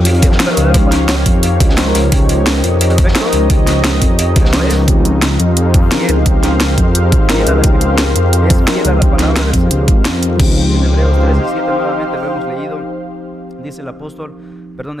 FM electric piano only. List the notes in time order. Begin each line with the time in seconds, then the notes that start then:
Already playing: F3 C#4 D#4 G4
0.39 F3 C#4 D#4 C5
0.48 F3 C#4 D#4 A#4
0.73 F3 C#4 D#4 G4
1.77 F3 C#4 D#4 C5
1.86 F3 C#4 D#4 A#4
2.10 F3 C#4 D#4 G4
3.15 F3 C#4 D#4 C5
3.24 F3 C#4 D#4 A#4
3.48 F3 C#4 D#4 G4
4.52 F3 C#4 D#4 C5
4.61 F3 C#4 D#4 A#4
4.86 F3 C4 D#4 G4
5.91 F3 C4 D#4 A#4
5.99 F3 C4 D#4 G#4
6.24 F3 C4 D#4 G4
7.28 F3 C4 D#4 A#4
7.37 F3 C4 D#4 G#4
7.62 F3 C4 D#4 G4
8.67 F3 C4 D#4 A#4
8.76 F3 C4 D#4 G#4
9.00 F3 C4 D#4 G4
10.37 F3 C4 D#4
10.42 G4